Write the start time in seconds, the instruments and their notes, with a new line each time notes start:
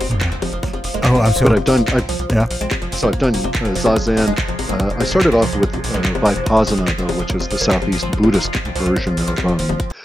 Already playing: synth drone F3 F4, impact
0.01 analog synth bass F1, oud C4, synth arpeggio sound F#4, open hi-hat, high bongo
0.11 analog synth bass F1, oud F3, closed hi-hat
0.21 synth arpeggio sound D#3, oud F3, kick, clap, closed hi-hat
0.32 analog synth bass F1, oud C4, closed hi-hat
0.42 analog synth bass F1, synth arpeggio sound F3, oud F3, open hi-hat, high bongo
0.53 analog synth bass F1, oud F3, closed hi-hat
0.63 synth arpeggio sound F#3, oud A#3, kick, closed hi-hat
0.73 analog synth bass F1, oud F3, synth arpeggio sound F4, closed hi-hat, high bongo
0.84 analog synth bass F1, oud F3, open hi-hat
0.94 analog synth bass F1, synth arpeggio sound G#3, oud A#3, closed hi-hat
1.05 oud F3, kick, clap, closed hi-hat
1.15 analog synth bass G#1, synth arpeggio sound F3, oud F3, closed hi-hat, high bongo
1.26 analog synth bass G#1, oud F3, open hi-hat
1.36 analog synth bass G#1, synth arpeggio sound F3, oud C4, closed hi-hat
1.46 oud F3, kick, closed hi-hat
1.57 analog synth bass F1, oud F3, closed hi-hat, high bongo
1.67 analog synth bass F1, oud D#4, synth arpeggio sound F#4, open hi-hat
1.78 analog synth bass F1, oud F3, closed hi-hat
1.88 synth arpeggio sound D#3, oud F3, kick, clap, closed hi-hat, high bongo
1.98 analog synth bass C2, oud C4, closed hi-hat
2.09 analog synth bass C2, oud F3, synth arpeggio sound F3, open hi-hat
2.19 analog synth bass C2, oud F3, closed hi-hat
2.30 synth arpeggio sound F#3, oud A#3, kick, closed hi-hat, high bongo
2.40 analog synth bass A#1, oud F3, synth arpeggio sound F4, closed hi-hat
2.50 analog synth bass A#1, oud F3, open hi-hat
2.61 analog synth bass A#1, synth arpeggio sound G#3, oud C4, closed hi-hat
2.71 oud F3, kick, clap, closed hi-hat, high bongo
2.82 analog synth bass F1, synth arpeggio sound F3, oud F3, closed hi-hat
2.92 analog synth bass F1, oud C4, open hi-hat
3.03 analog synth bass F1, synth arpeggio sound F3, oud F3, high bongo
3.13 synth arpeggio sound F3, synth drone G#3, oud A#3, kick, closed hi-hat
3.23 analog synth bass F1, oud C3, closed hi-hat
3.34 analog synth bass F1, oud A#3, synth arpeggio sound F#4, open hi-hat
3.44 analog synth bass F1, oud C3, closed hi-hat, high bongo
3.55 oud C3, synth arpeggio sound D#3, kick, clap, closed hi-hat
3.65 analog synth bass F1, oud A#3, closed hi-hat
3.75 analog synth bass F1, oud C3, synth arpeggio sound F3, open hi-hat
3.86 analog synth bass F1, oud C3, high bongo
3.96 synth arpeggio sound F#3, oud G#3, kick, closed hi-hat
4.07 analog synth bass F1, oud C3, synth arpeggio sound F4, closed hi-hat
4.17 analog synth bass F1, oud C3, open hi-hat, high bongo
4.28 analog synth bass F1, oud G#3, synth arpeggio sound G#3, closed hi-hat
4.38 oud C3, kick, clap, closed hi-hat
4.48 analog synth bass G#1, oud C3, synth arpeggio sound F3, closed hi-hat
4.59 analog synth bass G#1, oud C3, open hi-hat, high bongo
4.69 analog synth bass G#1, synth arpeggio sound F3, oud A#3, closed hi-hat
4.80 oud C3, synth arpeggio sound F3, kick, closed hi-hat
4.90 analog synth bass F1, oud C3, closed hi-hat
5.00 analog synth bass F1, oud C4, synth arpeggio sound F#4, open hi-hat, high bongo
5.11 analog synth bass F1, oud C3, closed hi-hat
5.21 oud C3, synth arpeggio sound D#3, kick, clap, closed hi-hat
5.32 analog synth bass C2, oud C4, closed hi-hat, high bongo
5.42 analog synth bass C2, oud C3, synth arpeggio sound F3, open hi-hat
5.53 analog synth bass C2, oud C3, closed hi-hat
5.63 synth arpeggio sound F#3, oud G#3, kick, closed hi-hat
5.73 analog synth bass A#1, oud C3, synth arpeggio sound F4, closed hi-hat, high bongo
5.84 analog synth bass A#1, oud C3, open hi-hat
5.94 analog synth bass A#1, synth arpeggio sound G#3, oud A#3, clap, closed hi-hat
6.05 oud C3, kick, clap, closed hi-hat
6.15 analog synth bass F1, oud C3, synth arpeggio sound F3, closed hi-hat, high bongo
6.25 analog synth bass F1, oud C4, open hi-hat
6.36 analog synth bass F1, oud C3, synth arpeggio sound F3, closed hi-hat
6.46 oud C4, synth drone F4, kick, closed hi-hat
6.57 analog synth bass F1, oud F3, closed hi-hat
6.67 analog synth bass F1, oud C4, synth arpeggio sound F#4, open hi-hat, high bongo
6.78 analog synth bass F1, oud F3, closed hi-hat
6.88 synth arpeggio sound D#3, oud F3, kick, clap, closed hi-hat
6.98 analog synth bass F1, oud C4, closed hi-hat
7.09 analog synth bass F1, synth arpeggio sound F3, oud F3, open hi-hat, high bongo
7.19 analog synth bass F1, oud F3, closed hi-hat
7.30 synth arpeggio sound F#3, oud A#3, kick, closed hi-hat
7.40 analog synth bass F1, oud F3, synth arpeggio sound F4, closed hi-hat, high bongo
7.51 analog synth bass F1, oud F3, open hi-hat
7.61 analog synth bass F1, synth arpeggio sound F#3, oud A#3, closed hi-hat
7.71 oud F3, kick, clap, closed hi-hat
7.82 analog synth bass G#1, synth arpeggio sound F3, oud F3, closed hi-hat, high bongo
7.92 analog synth bass G#1, oud F3, open hi-hat
8.03 analog synth bass G#1, synth arpeggio sound F3, oud C4, closed hi-hat
8.13 synth arpeggio sound F3, oud F3, kick, closed hi-hat
8.23 analog synth bass F1, oud F3, closed hi-hat, high bongo
8.34 analog synth bass F1, oud D#4, synth arpeggio sound F#4, open hi-hat
8.44 analog synth bass F1, oud F3, closed hi-hat
8.55 synth arpeggio sound D#3, oud F3, kick, clap, closed hi-hat, high bongo
8.65 analog synth bass C2, oud C4, closed hi-hat
8.75 analog synth bass C2, synth arpeggio sound F3, oud F3, open hi-hat
8.86 analog synth bass C2, oud F3, closed hi-hat
8.96 synth arpeggio sound F#3, oud A#3, kick, closed hi-hat, high bongo
9.07 analog synth bass A#1, oud F3, synth arpeggio sound F4, closed hi-hat
9.17 analog synth bass A#1, oud F3, open hi-hat
9.28 analog synth bass A#1, synth arpeggio sound F#3, oud C4, closed hi-hat
9.38 oud F3, kick, clap, closed hi-hat, high bongo
9.48 analog synth bass F1, synth arpeggio sound F3, oud F3, closed hi-hat
9.59 analog synth bass F1, oud C4, open hi-hat
9.69 analog synth bass F1, synth arpeggio sound F3, oud F3, closed hi-hat, high bongo
9.80 synth arpeggio sound F3, oud C4, synth drone A#4, kick, closed hi-hat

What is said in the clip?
Right. Oh, I'm so. But I've done. I've yeah so I've done uh, zazen. Uh, I started off with uh, vipassana, though, which is the Southeast Buddhist version of um,